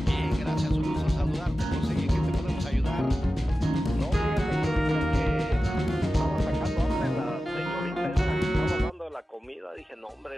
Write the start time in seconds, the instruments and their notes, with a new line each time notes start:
0.06 fingered electric bass D#2, clean electric guitar D#3 F#3 C#4 F4 A#4, tine electric piano F#3 A#3 C#4 F#4, kick, snare, closed hi-hat, high conga, low conga, shekere
0.20 clean electric guitar C#4 F4 A#4
0.32 clean electric guitar F#3, muted clean electric guitar stroke, kick, snare, closed hi-hat, high conga, shekere
0.46 fingered electric bass D#3, clean electric guitar C#4 F4 A#4, snare
0.57 clean electric guitar F#3, muted clean electric guitar stroke, closed hi-hat, shekere
0.69 fingered electric bass D#3, muted clean electric guitar stroke, kick, high conga
0.81 clean electric guitar D#3 F#3 C#4 F4 A#4, snare, closed hi-hat, shekere
0.94 fingered electric bass D#2, tine electric piano F#3 A#3 C#4 D#4, muted clean electric guitar stroke, snare, closed hi-hat, high conga
1.07 clean electric guitar C#3, kick, closed hi-hat, shekere
1.20 fingered electric bass D#3, clean electric guitar F#3, muted clean electric guitar stroke, kick
1.33 snare, closed hi-hat, shekere
1.46 fingered electric bass A#1, clean electric guitar D#3, muted clean electric guitar stroke, kick, snare
1.58 clean electric guitar F#3 C#4 F4 A#4, closed hi-hat, high conga, shekere
1.71 fingered electric bass D#2, clean electric guitar F3, snare, high conga
1.83 tine electric piano F#3 A#3 C#4 G#4, muted clean electric guitar stroke, open hi-hat, high conga, low conga, shekere
1.96 fingered electric bass F#2, clean electric guitar C#3, muted clean electric guitar stroke, snare, closed hi-hat
2.08 fingered electric bass D#2, clean electric guitar D#3 F#3 C#4 F4 A#4, tine electric piano F#3 A#3 C#4 F4, kick, closed hi-hat, high conga, low conga, shekere
2.23 clean electric guitar C#4 F4 A#4, snare
2.34 clean electric guitar F#3, muted clean electric guitar stroke, kick, snare, closed hi-hat, high conga, shekere
2.47 fingered electric bass C#2, clean electric guitar C#4 F4 A#4, snare
2.58 clean electric guitar F#3, muted fingered electric bass stroke, muted clean electric guitar stroke, closed hi-hat, shekere
2.72 fingered electric bass A#1, muted clean electric guitar stroke, kick, high conga
2.84 clean electric guitar D#3 F#3 C#4 F4 A#4, tine electric piano C#5, closed hi-hat, shekere
2.97 fingered electric bass C3, tine electric piano F#3 A#3 C#4 G#4 D#5, muted clean electric guitar stroke, high conga
3.09 clean electric guitar C#3, tine electric piano F#5, kick, closed hi-hat, high conga, shekere
3.23 fingered electric bass F#2, clean electric guitar F#3, muted clean electric guitar stroke, kick
3.36 fingered electric bass A#1, snare, closed hi-hat, shekere
3.48 clean electric guitar D#3, tine electric piano G#5, muted clean electric guitar stroke, kick, snare
3.60 fingered electric bass D#3, clean electric guitar F#3 C#4 F4 A#4, tine electric piano A#5, closed hi-hat, high conga, shekere
3.74 clean electric guitar F3, snare, high conga, low conga
3.86 fingered electric bass A#1, tine electric piano F#3 A#3 C#4 F4, muted clean electric guitar stroke, open hi-hat, high conga, low conga, shekere
3.99 clean electric guitar C#3, muted clean electric guitar stroke, snare, closed hi-hat
4.12 fingered electric bass D#2, clean electric guitar D#3 F#3 F4 A#4, tine electric piano F#3 A#3 C#4 F4, trombone G#3, alto saxophone G#4, muted clean electric guitar stroke, kick, closed hi-hat, high conga, low conga, shekere
4.26 clean electric guitar C#4 F4
4.37 clean electric guitar F#3, trombone F#3, alto saxophone F#4, muted clean electric guitar stroke, kick, snare, closed hi-hat, high conga, shekere
4.51 fingered electric bass D#3, clean electric guitar C#4 F4 A#4, snare
4.63 clean electric guitar F#3, trombone A#3, alto saxophone A#4, muted clean electric guitar stroke, closed hi-hat, shekere
4.74 fingered electric bass D#3, muted clean electric guitar stroke, kick, high conga
4.87 clean electric guitar D#3 F#3 C#4 F4 A#4, trombone A#3, alto saxophone A#4, closed hi-hat, shekere
5.00 fingered electric bass D#2, tine electric piano F#3 A#3 C#4 D#4, muted clean electric guitar stroke, closed hi-hat, high conga
5.12 clean electric guitar C#3, kick, closed hi-hat, high conga, shekere
5.26 fingered electric bass D#3, clean electric guitar F#3, muted clean electric guitar stroke, kick
5.39 snare, closed hi-hat, shekere
5.52 fingered electric bass A#1, clean electric guitar D#3, trombone F#3, alto saxophone F#4, muted clean electric guitar stroke, kick, snare
5.62 clean electric guitar F#3 C#4 F4, muted clean electric guitar stroke, closed hi-hat, high conga, shekere
5.75 fingered electric bass D#2, clean electric guitar F3, snare, high conga, low conga
5.88 trombone F3, tine electric piano F#3 A#3 C#4 F#4, alto saxophone F4, muted clean electric guitar stroke, open hi-hat, high conga, low conga, shekere
6.01 fingered electric bass F#2, clean electric guitar C#3, alto saxophone D#4, muted clean electric guitar stroke, snare, closed hi-hat
6.05 trombone D#3
6.13 fingered electric bass D#2, clean electric guitar D#3 F#3 C#4 F4 A#4, tine electric piano F#3 A#3 C#4 G#4, kick, snare, closed hi-hat, high conga, low conga, shekere
6.27 clean electric guitar C#4 F4 A#4
6.38 clean electric guitar F#3, muted clean electric guitar stroke, kick, snare, closed hi-hat, high conga, shekere
6.52 fingered electric bass C#2, clean electric guitar C#4 F4 A#4, snare
6.63 clean electric guitar F#3, muted clean electric guitar stroke, muted fingered electric bass stroke, closed hi-hat, shekere
6.77 fingered electric bass A#1, muted clean electric guitar stroke, kick, snare, high conga
6.89 clean electric guitar D#3 F#3 C#4 F4 A#4, snare, open hi-hat, high conga, shekere
7.02 fingered electric bass C3, tine electric piano F#3 A#3 C#4 F4, muted clean electric guitar stroke, snare
7.17 clean electric guitar C#3
7.27 clean electric guitar F#3, muted clean electric guitar stroke
7.46 trombone F3, alto saxophone F4
7.52 clean electric guitar D#3, muted clean electric guitar stroke
7.65 clean electric guitar F#3 C#4 F4 A#4
7.80 clean electric guitar F3
7.91 tine electric piano F#3 A#3 C#4 F#4, muted clean electric guitar stroke
7.95 trombone F3, alto saxophone F4
8.04 clean electric guitar C#3, muted clean electric guitar stroke
8.16 fingered electric bass D#2, clean electric guitar F#3 C#4 F4 A#4, trombone F#3, alto saxophone F#4, muted clean electric guitar stroke, kick, closed hi-hat, high conga, low conga, shekere
8.29 tine electric piano F#3 A#3 C#4 F4, closed hi-hat
8.42 clean electric guitar F#3, muted clean electric guitar stroke, snare, closed hi-hat, high conga, shekere
8.54 fingered electric bass D#3, clean electric guitar C#4 F4 A#4, kick, snare
8.66 clean electric guitar F#3, tine electric piano C#4 F4, muted clean electric guitar stroke, closed hi-hat, shekere
8.79 tine electric piano C#4 F4, muted clean electric guitar stroke, muted fingered electric bass stroke, kick, closed hi-hat, high conga